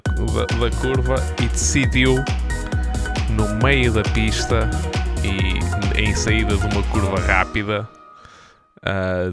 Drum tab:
CC |----------------|----------------|----------------|----------------|
HH |xxoxxxoxxxoxxxox|xxoxxxoxxxoxxxox|xxoxxxoxxxoxxxox|xxoxxxoxxxoxxxox|
CP |----x-------x---|----x-------x---|----x-------x---|----x-------x---|
BD |o---o---o---o---|o---o---o-o-o---|o---o---o---o---|o---o---o-o-o---|

CC |x---------------|
HH |----------------|
CP |----------------|
BD |o---------------|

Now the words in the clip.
da, da curva e decidiu no meio da pista e em saída de uma curva rápida uh,